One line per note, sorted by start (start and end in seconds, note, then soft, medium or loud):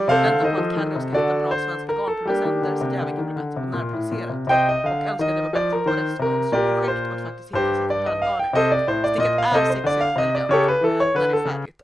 0.08 0.25 C3 medium
0.08 0.42 A4 medium
0.08 0.42 C5 medium
0.08 0.43 F5 loud
0.24 0.42 D3 medium
0.41 0.59 D#3 medium
0.41 1.10 A4 medium
0.41 1.10 C5 medium
0.41 1.03 D#5 medium
0.58 0.76 F3 medium
0.76 0.94 D#3 medium
0.96 1.12 C3 medium
1.13 1.93 D3 medium
1.13 1.48 F#4 medium
1.13 1.48 A4 medium
1.13 1.50 D5 medium
1.51 1.82 C5 medium
1.89 2.06 A#4 medium
2.08 2.25 A4 medium
2.25 2.43 G3 medium
2.25 3.35 A#3 medium
2.25 3.35 D4 medium
2.25 3.22 G4 medium
2.44 2.62 D#3 soft
2.62 2.80 D3 medium
2.81 2.99 C3 medium
3.01 3.18 D3 soft
3.18 3.36 D#3 soft
3.36 3.54 D3 soft
3.56 3.74 C3 soft
3.73 3.92 A#2 medium
3.93 4.12 A2 soft
4.12 4.30 A#2 soft
4.30 4.46 C3 soft
4.47 4.73 C3 medium
4.47 4.66 C5 medium
4.47 4.67 D#5 medium
4.47 4.67 G5 loud
4.69 4.86 D#5 medium
4.84 5.09 D3 medium
4.84 5.15 F5 medium
5.19 5.43 D#3 medium
5.19 5.49 D#5 medium
5.53 5.77 F3 medium
5.53 5.71 D5 medium
5.72 5.88 A#4 medium
5.86 6.10 D#3 medium
5.86 6.16 C5 medium
6.19 6.44 C3 medium
6.19 6.50 A#4 medium
6.52 7.25 A#2 medium
6.52 6.85 G4 medium
6.52 6.85 A#4 medium
6.52 6.82 D5 medium
6.88 7.45 C5 medium
7.53 8.24 G2 medium
7.53 7.86 G4 medium
7.53 7.83 C5 medium
7.90 8.05 D5 medium
8.06 8.21 D#5 medium
8.22 8.37 F5 medium
8.39 8.54 G5 medium
8.53 8.76 C3 medium
8.53 8.70 A4 medium
8.53 8.70 C5 medium
8.53 8.70 D#5 loud
8.72 8.86 D5 medium
8.87 9.10 A2 medium
8.87 9.03 C5 medium
9.04 9.19 D5 medium
9.18 9.41 A#2 medium
9.18 9.35 D#5 medium
9.38 9.52 F5 medium
9.51 9.74 C3 medium
9.51 9.68 A4 medium
9.51 9.67 C5 medium
9.51 9.68 D#5 loud
9.70 9.84 C5 medium
9.84 10.06 D3 medium
9.84 10.01 D5 loud
10.01 10.16 F5 medium
10.15 10.39 C3 medium
10.15 10.32 D#5 medium
10.35 10.49 D5 medium
10.49 10.72 C#3 medium
10.49 10.65 G4 medium
10.49 10.65 A4 medium
10.49 10.65 C#5 loud
10.68 10.82 B4 medium
10.81 11.04 E3 medium
10.81 10.98 A4 medium
11.00 11.14 C#5 loud
11.15 11.37 D3 medium
11.15 11.30 B4 medium
11.33 11.47 A4 medium
11.45 11.66 C#3 medium